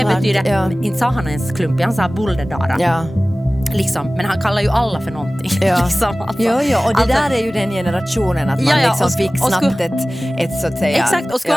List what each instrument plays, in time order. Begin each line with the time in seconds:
Already playing: synth arpeggio sound C3, analog synth pad C3 G3 E4 C5, synth texture C5
0.22 synth arpeggio sound C3
0.51 synth arpeggio sound E2
0.81 synth arpeggio sound C3
1.10 synth arpeggio sound C2, synth texture E5
1.40 synth arpeggio sound G2
1.69 synth arpeggio sound C3
1.98 synth arpeggio sound F#2
2.28 synth arpeggio sound C2
2.57 synth arpeggio sound F#2
2.87 synth arpeggio sound C3
3.16 synth arpeggio sound G2
3.45 synth arpeggio sound C2
3.75 synth arpeggio sound G2
4.04 synth arpeggio sound C3
4.34 synth arpeggio sound F#2
4.63 synth arpeggio sound C2
4.92 synth arpeggio sound F#2
5.22 synth arpeggio sound C3
5.51 synth arpeggio sound G2
5.81 synth arpeggio sound C2
6.10 synth arpeggio sound G2
6.39 synth arpeggio sound C3
6.69 synth arpeggio sound F#2
6.98 synth arpeggio sound C2
7.27 synth arpeggio sound F#2
7.57 synth arpeggio sound C3
7.86 synth arpeggio sound G2
8.16 synth arpeggio sound C2
8.45 synth arpeggio sound G2
8.75 synth arpeggio sound C3
9.04 synth arpeggio sound F#2
9.34 synth arpeggio sound C2
9.63 synth arpeggio sound G2
9.92 synth arpeggio sound C3
10.22 synth arpeggio sound C3
10.51 synth arpeggio sound C2
10.81 synth arpeggio sound G2
11.10 synth arpeggio sound C3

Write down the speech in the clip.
såklart, betyder, inte sa han ens klumpig, han sa bulderdara. Ja. Liksom. Men han kallar ju alla för någonting. Ja. liksom, alltså. jo, jo, och det Alltså, där är ju den generationen att man Ja, ja, liksom och sk- fick och sku- snabbt ett, ett så att säga... Exakt, och skulle ja.